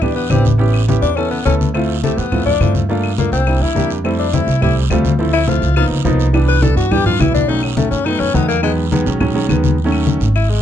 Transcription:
Already playing: upright bass E2
0.01 grand piano B3 D4 E4 G4, tenor saxophone D4, high conga, low conga, long guiro, claves
0.16 tenor saxophone B3, high conga
0.29 upright bass A1, grand piano B3 D4 E4 G4, tenor saxophone C4, high conga, short guiro, claves
0.45 high conga, short guiro
0.58 grand piano B3 C#4 E4 G4, high conga, long guiro
0.74 high conga, claves
0.88 grand piano B3 C#4 E4 G4, high conga, short guiro
1.02 upright bass E2, tenor saxophone D4, high conga, short guiro
1.16 grand piano B3 C#4 E4 A4, tenor saxophone C#4, high conga, long guiro, claves
1.31 tenor saxophone B3, high conga
1.45 upright bass D2, grand piano B3 C#4 E4 A4, tenor saxophone C#4, high conga, short guiro
1.61 high conga, short guiro
1.74 grand piano A3 C4 E4 F4, high conga, long guiro, claves
1.89 high conga
2.03 tenor saxophone A3, grand piano A3 C4 E4 G4, high conga, short guiro
2.17 upright bass F2, tenor saxophone B3, short guiro
2.31 grand piano A3 C4 E4 F4, high conga, low conga, long guiro, claves
2.46 tenor saxophone D4, high conga, low conga
2.60 upright bass G2, grand piano A3 C4 E4 F4, high conga, short guiro, claves
2.75 high conga, short guiro
2.89 grand piano A3 A#3 D4 F4, high conga, long guiro
3.04 high conga, claves
3.18 grand piano A3 A#3 D4 F4, tenor saxophone A#3, high conga, short guiro
3.32 upright bass C2, tenor saxophone C4, high conga, short guiro
3.46 grand piano G3 A#3 D4 E4, high conga, long guiro, claves
3.61 upright bass E2, tenor saxophone E4, high conga
3.75 upright bass F2, grand piano G3 A#3 D4 G4, high conga, short guiro
3.90 short guiro
4.04 grand piano G3 A3 C4 E4, high conga, long guiro, claves
4.19 tenor saxophone D4, high conga
4.33 grand piano G3 A3 C4 E4, tenor saxophone E4, high conga, short guiro
4.47 upright bass C2, high conga, short guiro
4.61 grand piano G3 A3 C4 G4, tenor saxophone E4, high conga, low conga, long guiro, claves
4.77 high conga
4.90 upright bass D2, grand piano G3 A3 C4 F4, high conga, short guiro, claves
5.05 high conga, short guiro
5.19 grand piano F3 A3 C4 E4, high conga, long guiro
5.33 tenor saxophone E4, high conga, claves
5.48 grand piano F3 A3 C4 E4, tenor saxophone F4, high conga, short guiro
5.62 upright bass C#2, short guiro
5.76 grand piano F3 A#3 B3 D#4, tenor saxophone F4, high conga, long guiro, claves
5.90 upright bass C#2, high conga
6.05 upright bass C2, grand piano F3 A#3 B3 D#4, high conga, short guiro
6.20 short guiro
6.33 grand piano E3 G3 B3 D4, high conga, long guiro, claves
6.48 tenor saxophone B4, high conga
6.62 grand piano E3 G3 B3 D4, tenor saxophone A4, high conga, short guiro
6.76 upright bass G2, tenor saxophone F#4, high conga, short guiro
6.91 grand piano E3 G3 B3 D4, tenor saxophone G4, high conga, low conga, long guiro, claves
7.06 tenor saxophone F4, high conga, low conga
7.19 upright bass B1, grand piano E3 G3 B3 E4, tenor saxophone E4, high conga, short guiro, claves
7.34 tenor saxophone D4, high conga, short guiro
7.47 grand piano D#3 F#3 A3 C#4, tenor saxophone D#4, high conga, long guiro
7.63 tenor saxophone F#3, high conga, claves
7.76 grand piano D#3 F#3 A3 C#4, tenor saxophone A3, high conga, short guiro
7.91 upright bass F#2, tenor saxophone C#4, short guiro
8.05 grand piano D#3 F#3 A3 B3, tenor saxophone D#4, high conga, long guiro, claves
8.20 upright bass F#2, tenor saxophone C#4, high conga
8.34 upright bass E2, grand piano D#3 F#3 A3 D#4, tenor saxophone B3, high conga, short guiro
8.48 tenor saxophone A#3, short guiro
8.62 grand piano D#3 F#3 G#3 B3, tenor saxophone G#3, high conga, long guiro, claves
8.78 high conga
8.91 grand piano D#3 F#3 G#3 B3, high conga, short guiro
9.05 upright bass B1, grand piano D#3 F#3 G#3 C#4, high conga, short guiro
9.19 grand piano D#3 F#3 G#3 C#4, high conga, low conga, long guiro, claves
9.34 grand piano D#3 F#3 G#3 C#4, high conga
9.49 upright bass D#2, grand piano D#3 F#3 G#3 B3, high conga, short guiro, claves
9.64 high conga, short guiro
9.78 high conga, long guiro
9.84 grand piano D#3 F#3 A3 C#4
9.92 high conga, claves
10.07 high conga, short guiro
10.20 upright bass G#1, high conga, short guiro
10.36 tenor saxophone E4, high conga, long guiro, claves
10.50 tenor saxophone G#3, high conga

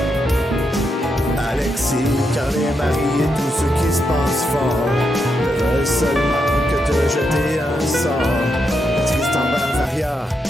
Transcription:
Already playing: string section C3 C#3 G#3 F4 D#5, alto saxophone C#5
0.00 analog synth bass G#1, analog polysynth C4 D#4 F4 G#4
0.25 analog synth bass C2, alto saxophone A#4
0.50 analog synth bass G1, clean electric guitar A#3, analog polysynth C4 D#4 F4 A#4, alto saxophone G#4
0.76 analog synth bass G#1, string section C3 A#3 G4, clean electric guitar G#3, analog polysynth C4 D#4 G4 A#4, alto saxophone G4
0.89 muted clean electric guitar stroke
1.02 clean electric guitar C4
1.15 analog synth bass G1
1.27 analog synth bass G1, clean electric guitar A#3
1.40 muted clean electric guitar stroke
1.53 analog synth bass G#1
1.66 clean electric guitar A#3
1.79 analog synth bass A#1, string section D3 F3 F4, analog polysynth C4 D4 F4 G#4, muted clean electric guitar stroke
1.91 clean electric guitar C4
2.04 analog synth bass A#2, clean electric guitar A#3, analog polysynth C4 D4 F4 G#4
2.17 analog synth bass G#2
2.30 analog synth bass A#2
2.43 analog synth bass A#1
2.55 clean electric guitar G#3, analog polysynth C4 D4 F4 G#4
2.68 analog synth bass D2
2.81 analog synth bass D#2, string section D#3 G3 A#3 D4 F4, analog polysynth A#3 D4 F4 F#4, alto saxophone G4
2.88 analog polysynth G4
3.20 analog synth bass D#3
3.33 alto saxophone A4
3.58 analog synth bass D#2, analog polysynth A#3 D4 F4 G4
3.71 analog polysynth A#3 D4 F4 A#4
3.83 analog synth bass F2, string section F3 A3 C4 E4 G4, analog polysynth C4 E4 G4 A4
4.09 analog synth bass C2
4.48 analog synth bass C2
4.60 analog synth bass B1, string section C#3 A#3 B3 D#4 F#4, analog polysynth C#4 D4 F#4 A#4
4.67 analog polysynth D#4
4.73 analog synth bass A#1
4.86 analog synth bass B1, alto saxophone G#4
5.25 analog synth bass B2
5.38 alto saxophone A#4
5.63 analog synth bass B1, analog polysynth C#4 D#4 F#4 A#4
5.76 analog polysynth C#4 D#4 F#4 A#4
5.88 analog synth bass A#1, string section C3 A3 D4 F4, analog polysynth C4 D4 F4 A4
6.14 analog synth bass A1, alto saxophone D5
6.53 analog synth bass A1
6.66 analog synth bass A#1
6.78 analog synth bass C2
6.91 analog synth bass D#2, string section D#3 G3 A#3 F4, analog polysynth D4 F4 G4 A#4, alto saxophone A#4
7.18 alto saxophone C5
7.29 analog synth bass D#3
7.68 analog synth bass D#2, analog polysynth D4 F4 G4 A#4
7.81 analog polysynth D4 F4 G4 A4
7.94 analog synth bass F2, string section F3 A3 C4 E4 G4, analog polysynth C4 E4 G4 A4, alto saxophone B4
8.19 analog synth bass C2, alto saxophone C5
8.58 analog synth bass C2
8.71 analog synth bass B1, string section C#3 A#3 B3 D#4 F#4, analog polysynth C#4 D#4 F#4 A#4, alto saxophone D#5
8.84 analog synth bass A#1
8.96 analog synth bass B1
9.22 alto saxophone F5
9.35 analog synth bass B2
9.73 analog synth bass B1, analog polysynth C#4 D#4 F#4 A#4, alto saxophone F#5

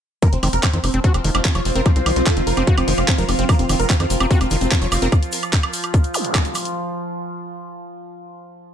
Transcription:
0.22 synth drone F3 F4, acid bass F3, ambient pad F4, supersaw synth A#4, kick, closed hi-hat
0.33 analog synth bass F1, supersaw synth C4, closed hi-hat
0.43 analog synth bass F1, acid bass D#3, supersaw synth C4, open hi-hat, high woodblock
0.51 analog synth bass F1, synth arpeggio sound C4, supersaw synth A#4, ambient pad C5, closed hi-hat
0.63 acid bass F3, supersaw synth C4, synth arpeggio sound C4, ambient pad C6, kick, clap, closed hi-hat, high woodblock
0.73 analog synth bass F2, acid bass D#3, supersaw synth C4, closed hi-hat
0.84 analog synth bass F1, supersaw synth C4, open hi-hat, high woodblock
0.94 analog synth bass F1, acid bass C4, closed hi-hat
1.04 supersaw synth C4, acid bass F#4, kick, closed hi-hat
1.14 analog synth bass F1, supersaw synth C4, closed hi-hat, high woodblock
1.24 analog synth bass F1, acid bass D#3, synth arpeggio sound D#4, open hi-hat
1.35 analog synth bass F1, supersaw synth C4, synth arpeggio sound D#4, closed hi-hat, high woodblock
1.45 acid bass F3, supersaw synth C4, kick, clap, closed hi-hat
1.55 analog synth bass F1, acid bass F3, supersaw synth C#5, closed hi-hat, high woodblock
1.65 analog synth bass F1, supersaw synth C4, open hi-hat
1.75 analog synth bass F1, acid bass C4, supersaw synth A#4, closed hi-hat
1.86 acid bass F3, supersaw synth C4, kick, closed hi-hat, high woodblock
1.96 analog synth bass C2, supersaw synth C4, closed hi-hat
2.06 analog synth bass C2, acid bass D#3, open hi-hat, high woodblock
2.16 analog synth bass C2, synth arpeggio sound A3, supersaw synth C4, closed hi-hat
2.26 acid bass F3, supersaw synth A4, kick, clap, closed hi-hat, high woodblock
2.37 analog synth bass F1, acid bass D#3, supersaw synth C4, closed hi-hat
2.47 analog synth bass F1, supersaw synth A#4, open hi-hat
2.57 analog synth bass F1, acid bass C4, supersaw synth C4, closed hi-hat, high woodblock
2.67 acid bass F#4, kick, closed hi-hat
2.78 analog synth bass F1, supersaw synth C4, closed hi-hat, high woodblock
2.88 analog synth bass F1, acid bass D#3, supersaw synth C5, open hi-hat
2.98 analog synth bass F1, supersaw synth C4, closed hi-hat, high woodblock
3.08 acid bass F3, supersaw synth C4, kick, clap, closed hi-hat
3.18 analog synth bass F1, acid bass F3, supersaw synth A#4, closed hi-hat
3.28 analog synth bass F1, supersaw synth C4, ambient pad A#5, open hi-hat, high woodblock
3.39 analog synth bass F1, supersaw synth C4, acid bass C4, closed hi-hat
3.49 acid bass F3, supersaw synth A#4, kick, closed hi-hat, high woodblock, shaker
3.59 analog synth bass F1, supersaw synth C4, closed hi-hat, shaker
3.69 analog synth bass F1, acid bass D#3, supersaw synth C4, open hi-hat, high woodblock, shaker
3.80 analog synth bass F1, synth arpeggio sound C4, supersaw synth A#4, closed hi-hat, shaker
3.90 acid bass F3, supersaw synth C4, synth arpeggio sound C4, kick, clap, closed hi-hat, shaker
4.00 analog synth bass F2, acid bass D#3, supersaw synth C4, closed hi-hat, high woodblock
4.10 analog synth bass F1, supersaw synth C4, open hi-hat, shaker
4.20 analog synth bass F1, acid bass C4, closed hi-hat, high woodblock, shaker
4.31 supersaw synth C4, acid bass F#4, kick, closed hi-hat, shaker
4.41 analog synth bass F1, supersaw synth C4, closed hi-hat, high woodblock, shaker
4.51 analog synth bass F1, acid bass D#3, open hi-hat, shaker
4.61 analog synth bass F1, supersaw synth C4, closed hi-hat, shaker
4.71 acid bass F3, supersaw synth C4, kick, clap, closed hi-hat, high woodblock, shaker
4.82 analog synth bass F1, acid bass F3, supersaw synth C#5, closed hi-hat, shaker
4.92 analog synth bass F1, supersaw synth C4, synth arpeggio sound F4, open hi-hat, high woodblock, shaker
5.02 analog synth bass F1, acid bass C4, synth arpeggio sound F4, supersaw synth A#4, closed hi-hat, shaker
5.12 kick, closed hi-hat, high woodblock, shaker
5.23 closed hi-hat, shaker
5.32 open hi-hat, shaker
5.43 closed hi-hat, high woodblock, shaker
5.53 kick, clap, closed hi-hat, shaker
5.63 closed hi-hat, high woodblock
5.73 open hi-hat, shaker
5.83 closed hi-hat, high woodblock, shaker
5.94 kick, closed hi-hat, shaker
6.04 closed hi-hat, shaker
6.14 open hi-hat, zap, high woodblock, shaker
6.25 closed hi-hat
6.35 kick, clap, closed hi-hat, high woodblock, shaker
6.45 closed hi-hat, shaker
6.55 open hi-hat, high woodblock, shaker
6.65 closed hi-hat, shaker

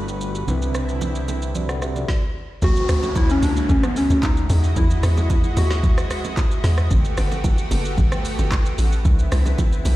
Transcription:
Already playing: analog synth bass G1, tine electric piano G3 D4 F#4 A4 B4, analog synth pad G3 A3 F#4 B4
0.08 shaker
0.21 shaker
0.35 shaker
0.46 analog synth bass C2, tine electric piano C3 C4 D4 E4 B4, analog synth pad D3 C4 E4, low conga, shaker
0.62 shaker
0.75 cross-stick, shaker
0.89 shaker
1.01 high bongo, low conga, shaker
1.15 shaker
1.28 low bongo, shaker
1.42 shaker
1.55 tine electric piano F#4 D5, low conga, shaker
1.69 tine electric piano A4 F#5, cross-stick, shaker
1.82 tine electric piano G4 E5, cross-stick, shaker
1.96 tine electric piano F#4 D5, low bongo, shaker
2.08 kick, snare
2.62 log drum bass D2, analog synth pad D3 F#3 C#4 E4, soft synth lead F#4, kick, downlifter, low conga, shaker
2.76 shaker
2.89 log drum bass D2, cross-stick, open hi-hat, shaker
3.03 low bongo, shaker
3.16 soft synth lead E4, kick, high bongo, low conga, shaker
3.30 soft synth lead C#4, shaker
3.42 log drum bass C#2, soft synth lead D4, open hi-hat, high bongo, low bongo, shaker
3.57 shaker
3.69 log drum bass D2, soft synth lead C#4, kick, low conga, shaker
3.83 soft synth lead B3, cross-stick, shaker
3.96 soft synth lead C#4, open hi-hat, shaker
4.10 log drum bass D2, low bongo, shaker
4.23 soft synth lead D#4, kick, clap, high bongo, shaker
4.37 shaker
4.50 log drum bass E2, analog synth pad G#3 E4 F#4 D#5, open hi-hat, shaker
4.64 shaker
4.76 log drum bass E2, soft synth lead E4, kick, low conga, shaker
4.90 shaker
5.03 log drum bass E2, cross-stick, open hi-hat, shaker
5.17 low bongo, shaker
5.30 kick, high bongo, low conga, shaker
5.44 shaker
5.57 log drum bass D#2, soft synth lead F#4, open hi-hat, high bongo, low bongo, shaker
5.71 snare, shaker
5.83 kick, low conga, shaker
5.98 cross-stick, shaker
6.11 cross-stick, open hi-hat, shaker
6.25 low bongo, shaker
6.37 kick, clap, high bongo, shaker
6.51 shaker
6.64 log drum bass E2, snare, open hi-hat, shaker
6.78 cross-stick, shaker
6.91 log drum bass G1, analog synth pad A3 B3 F#4 G4, kick, low conga, shaker
7.05 shaker
7.17 log drum bass G1, cross-stick, open hi-hat, shaker
7.32 low bongo, shaker
7.44 kick, high bongo, low conga, shaker
7.58 shaker
7.71 log drum bass F#1, open hi-hat, high bongo, low bongo, shaker
7.85 shaker
7.98 log drum bass G1, kick, low conga, shaker
8.12 cross-stick, shaker
8.25 open hi-hat, shaker
8.39 log drum bass G1, low bongo, shaker
8.51 kick, clap, high bongo, shaker
8.66 shaker
8.78 log drum bass A1, open hi-hat, shaker
8.92 shaker
9.05 log drum bass C2, analog synth pad D3 C4 E4, kick, low conga, shaker
9.19 shaker
9.32 log drum bass C2, cross-stick, open hi-hat, shaker
9.46 low bongo, shaker
9.58 kick, high bongo, low conga, shaker
9.72 shaker
9.85 log drum bass B1, open hi-hat, high bongo, low bongo, shaker

